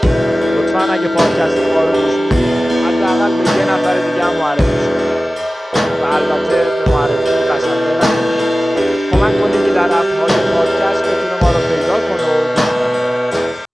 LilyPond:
<<
  \new Staff \with { instrumentName = "Tine electric piano" } { \time 12/8 \key e \minor \tempo 4. = 53 << { <e' gis' a'>8 <e' a'>8 <e' a'>8 <d' g'>8 <d' g'>8 <d' g'>8 <b e'>8 <b e'>8 <b e'>8 d'4.~ | d'8 r2 <g' ais' b'>8 <g' b'>8 <g' b'>8 <e' a'>8 <e' a'>8 <e' a'>8 <d' g'>8 | g'8 <d' g'>8 g'2 r2. | } \\ { <g d' fis'>1. | <g d' fis'>8 r4. <g d' fis'>8 r2. r8 | <g d' fis'>4. <g d' fis'>8 r1 | } >> }
  \new Staff \with { instrumentName = "Bassoon" } { \clef bass \time 12/8 \key e \minor e,4 r8 e,4 e,16 r16 e,4 b,8 b,4 e,16 r16 | e,4 r8 e,4 e,16 r16 e,4 b,8 b,4 e,16 r16 | e,4 r8 e,4 e,16 r16 e,4 b,8 b,4 e,16 r16 | }
  \new DrumStaff \with { instrumentName = "Drums" } \drummode { \time 12/8 <bd cymr>8 cymr8 cymr8 <cymr sn>8 cymr8 cymr8 <bd cymr>8 cymr8 cymr8 <cymr sn>8 cymr8 cymr8 | <bd cymr>8 cymr8 cymr8 <cymr sn>8 cymr8 cymr8 <bd cymr>8 cymr8 cymr8 <cymr sn>8 cymr8 cymr8 | <bd cymr>8 cymr8 cymr8 <cymr sn>8 cymr8 cymr8 <bd cymr sn>8 cymr8 cymr8 <cymr sn>8 cymr8 <cymr sn>8 | }
>>